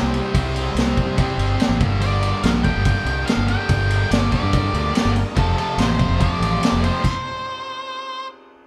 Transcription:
Already playing: C3 G3 C4 E4 C5
0.02 C2
0.14 ride
0.33 C2 C3 G3, kick, ride
0.37 C4
0.56 ride
0.75 C2, snare, ride
0.97 kick, ride
1.06 C3
1.17 C3 G3, kick, ride
1.21 C4
1.38 G1, ride
1.60 snare, ride
1.69 A1
1.79 G1 G2 D3 G3 A#3 D4 A#4, kick, ride
1.83 G3
2.01 D5, ride
2.23 ride
2.43 A#1 F5, snare, ride
2.63 G2 D3 G3 G5, kick, ride
2.76 G1
2.85 kick, ride
3.05 C2, ride
3.26 F5, snare, ride
3.37 G1
3.47 G2 D3 G3 G5, ride
3.69 G1, kick, ride
3.91 ride
4.11 G1 D5, snare, ride
4.30 D3 G3 D5, kick, ride
4.34 G2
4.43 G2
4.53 kick, ride
4.73 D2, ride
4.95 snare, ride
5.05 G1
5.16 ride
5.35 F1 F2 C3 F3 A3 C4 A4, kick, ride
5.39 F3
5.58 A4, ride
5.78 A1 C5, snare, ride
5.99 kick, ride
6.09 F1
6.18 F2 C3 F3 D5, kick, ride
6.40 A1, ride
6.63 snare, ride
6.72 F1
6.84 C5, ride
7.04 kick, crash

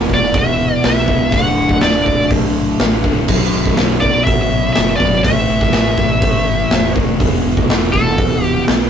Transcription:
Already playing: E2 B2 E3 B3 F#4
0.10 E1, kick, snare
0.14 D5
0.34 D1 E2 B2 E3, kick, open hi-hat
0.38 E5
0.84 B1 E5, snare, open hi-hat
1.06 C#1 E2 B2 E3, kick
1.31 D1 D2 A2 D4 A4 E5 F#5, kick, open hi-hat
1.35 D3
1.57 D1
1.69 kick
1.81 D1 D5, snare, open hi-hat
2.06 D1, kick
2.30 B0 D2 A2 D3, kick, open hi-hat
2.79 A1, snare, open hi-hat
3.04 C#1 D2 A2 D3, kick
3.27 B0 B1 F#2 B3 F#4 C#5, kick, crash
3.31 B2
3.54 B0
3.66 kick, snare
3.77 B0, snare, open hi-hat
4.01 B0 D5, kick
4.24 A1 B1 E5, kick, open hi-hat
4.28 F#2 B2
4.73 E5, snare, open hi-hat
4.78 F#1
4.96 G1 B2 D5, kick
5.02 B1 F#2
5.23 A1 A2 E3 A3 E4 B4 E5, kick, open hi-hat
5.28 A3
5.49 A1
5.61 kick, snare
5.73 A1, snare, open hi-hat
5.98 A1, kick, snare
6.20 G1 A2 E3, kick, open hi-hat
6.24 A3
6.70 E1, snare, open hi-hat
6.96 E1 A2 E3 A3, kick
7.19 E1 E2 B2 E3 B3 F#4, kick, open hi-hat
7.45 E1
7.57 kick
7.68 E1, snare, open hi-hat
7.92 E1 A4, kick, snare
8.17 D1 E2 B2 E3, kick, open hi-hat
8.44 G4
8.68 B1, snare, open hi-hat

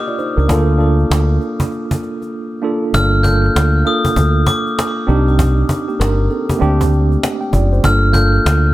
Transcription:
Already playing: A#3 D4 F4 G4 A#4 D#5
0.07 F4 D5, cajon slap
0.18 D#4 C5, cajon slap
0.37 C#2 D4 A#4, cajon slap
0.48 D2 A#3 D4 F4 A4, cajon bass
0.78 A#3 D4 F4 A4, cajon slap
0.99 cajon slap
1.10 D2, cajon slap
1.30 cajon slap
1.41 cajon slap
1.60 cajon bass
1.72 cajon slap
1.91 cajon bass
2.03 cajon slap
2.22 cajon slap
2.62 A#3 D4 F4 A4
2.94 G1 A#3 D4 F4 A4 F6, cajon bass
3.13 cajon slap
3.23 A#3 D4 F4 A4 G6, cajon bass
3.44 cajon slap
3.56 D2, cajon slap
3.75 cajon slap
3.85 A#3 D4 F4 A4 D#6, cajon slap
4.05 cajon bass
4.16 D2, cajon bass, cajon slap
4.46 D6, cajon bass
4.67 cajon slap
4.79 cajon slap
4.97 cajon slap
5.07 C2 C4 D4 D#4 G4, cajon slap
5.28 cajon slap
5.39 cajon bass
5.58 cajon slap
5.69 cajon bass
5.88 A#3 G4, cajon slap
6.00 G1 D4 A#4, cajon slap
6.19 cajon slap
6.30 C4 A4, cajon slap
6.49 A#3 G4, cajon bass
6.59 D2 A3 C4 D4 G4, cajon slap
6.81 cajon bass
6.92 cajon slap
7.11 cajon slap
7.23 cajon slap
7.41 G5, cajon slap
7.53 F#1 F4 D5, cajon bass, cajon slap
7.73 C5, cajon slap
7.83 G1 A#3 D4 F4 A4 F6, cajon bass
8.03 cajon slap
8.12 A#3 D4 F4 A4 G6, cajon bass
8.34 cajon slap
8.45 D2, cajon slap
8.64 cajon slap

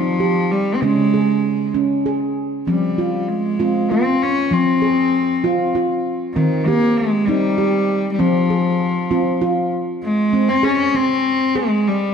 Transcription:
Already playing: F3 C4 D#4
0.20 G4
0.51 G3
0.75 C4
0.82 C#3 G#3 C#4
1.14 G#4
1.74 C#4
2.06 G#4
2.67 F3 G3 C4
2.98 F4
3.28 G#3
3.60 C4 F4
3.91 C4 F4
4.22 C#4
4.51 F3 C4
4.82 G#4
5.44 C4 F4
5.75 F4
6.34 D#3 C4
6.66 A#3 G4
6.97 G#3
7.28 G3 C4 D#4
7.58 G4
8.12 G3
8.19 F3 C4
8.50 G#4
9.11 C4 F4
9.41 F4
10.03 G#3
10.33 C4
10.49 C4
10.63 C#4 G#4
10.95 C4
11.55 G#3 G#4
11.88 G3

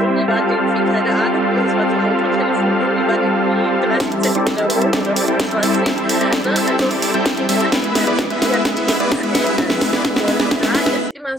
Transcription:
Already playing: G3 C4 E4 C5 E5
0.28 G3 C4 F4 A4 F5
4.00 G3 C4 E4 A4 E5, kick, snare, closed hi-hat
4.12 closed hi-hat
4.23 open hi-hat
4.35 G3 C4 E4 A4 D5, closed hi-hat
4.47 kick, snare, closed hi-hat
4.58 G3 C4 E4 A4 E5, closed hi-hat
4.70 open hi-hat
4.82 closed hi-hat
4.93 G3 C4 E4 A4 D5, kick, snare, closed hi-hat
5.05 closed hi-hat
5.16 open hi-hat
5.28 G3 C4 E4 A4 G5, closed hi-hat
5.40 kick, snare, closed hi-hat
5.51 closed hi-hat
5.63 G3 C4 E4 A4 E5, open hi-hat
5.74 closed hi-hat
5.86 G3 C4 E4 A4 E5, kick, snare, closed hi-hat
5.98 closed hi-hat
6.09 open hi-hat
6.21 G3 C4 E4 A4 D5, closed hi-hat
6.33 kick, snare, closed hi-hat
6.44 G3 C4 E4 A4 E5, closed hi-hat
6.56 open hi-hat
6.68 closed hi-hat
6.79 G3 C4 E4 A4 D5, kick, snare, closed hi-hat
6.91 open hi-hat
7.02 open hi-hat
7.14 G3 C4 E4 A4 G5, closed hi-hat
7.26 kick, snare, closed hi-hat
7.37 closed hi-hat
7.49 G3 C4 E4 A4 E5, open hi-hat
7.61 closed hi-hat
7.72 G#3 B3 E4 B4 E5, kick, snare, closed hi-hat
7.84 closed hi-hat
7.95 snare, open hi-hat
8.07 G#3 B3 E4 B4 D5, closed hi-hat
8.19 kick, snare, closed hi-hat
8.30 G#3 B3 E4 B4 E5, closed hi-hat
8.42 snare, open hi-hat
8.54 closed hi-hat
8.65 G#3 B3 E4 B4 E5, kick, snare, closed hi-hat
8.77 closed hi-hat
8.88 snare, open hi-hat
9.00 G#3 B3 E4 B4 D5, closed hi-hat
9.12 kick, snare, closed hi-hat
9.23 G#3 B3 E4 B4 E5, closed hi-hat
9.35 snare, open hi-hat
9.47 closed hi-hat
9.58 G#3 B3 E4 B4 E5, kick, snare, closed hi-hat
9.70 snare, closed hi-hat
9.81 snare, open hi-hat
9.93 G#3 B3 E4 B4 D5, snare, closed hi-hat
10.05 G#3 B3 E4 B4 E5, kick, snare, closed hi-hat
10.16 snare, closed hi-hat
10.28 snare, open hi-hat
10.39 G#3 B3 E4 B4 D5, snare, closed hi-hat
10.51 G#3 B3 E4 B4 E5, kick, snare, closed hi-hat
10.63 snare, open hi-hat
10.74 G#3 B3 E4 B4 E5, snare, open hi-hat
10.86 snare, closed hi-hat

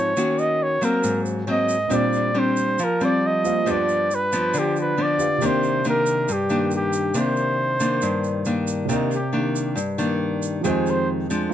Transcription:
Already playing: G#2 F3 C4 D#4 C#5
0.17 D#3 A#3 C#4 F#4, shaker
0.38 D#5, shaker
0.63 C#5
0.81 F#3 A#3 C4 A#4, shaker
1.04 G#2, shaker
1.26 shaker
1.47 F#3 A#3 C4
1.51 D#5
1.69 shaker
1.88 A#2 G3 A#3 C4 D4 F4 G4, shaker
1.92 C5 D5
2.13 shaker
2.34 G3 C4 D4
2.39 C5
2.57 shaker
2.79 F3, shaker
2.84 A#4
3.00 G3 C4 D5, shaker
3.27 D#5
3.43 A#3 F4 G4 C5 F5, shaker
3.64 G2 F3 B3 D4 F4 G4, shaker
3.68 B4 D5
3.89 shaker
4.11 B4, shaker
4.32 F3 B3 D4, shaker
4.54 D3, shaker
4.59 G4
4.76 shaker
4.81 B4
4.98 F3 B3 D4
5.02 D5
5.17 F4 G4 B4 F5, shaker
5.38 C3 D#3 A#3 G4 A#4, shaker
5.42 D4 C5 D5
5.63 shaker
5.84 D#3 A#3 D4, shaker
5.89 A#4
6.06 shaker
6.28 G2 G4, shaker
6.50 D#3 A#3 D4, shaker
6.71 shaker
6.75 G4
6.93 shaker
7.14 C3 D#3 A#3 D4, shaker
7.19 C5
7.36 shaker
7.80 D#3 A#3 D4, shaker
8.02 G2, shaker
8.24 shaker
8.45 D#3 A#3 D4, shaker
8.67 shaker
8.85 C3 D#3 A#3 G4
8.89 D4 A#4 D5, shaker
8.94 D#4
9.11 G4, shaker
9.33 D#3 A#3 D4
9.56 shaker
9.75 G2, shaker
9.98 D#3 A#3 D4, shaker
10.42 shaker
10.61 F2 D#3 F3 G#3 G4 G#4, shaker
10.65 C4 G#4 C5 D#5
10.86 C5, shaker
11.30 F3 G#3 D4, shaker
11.49 A#3 F4

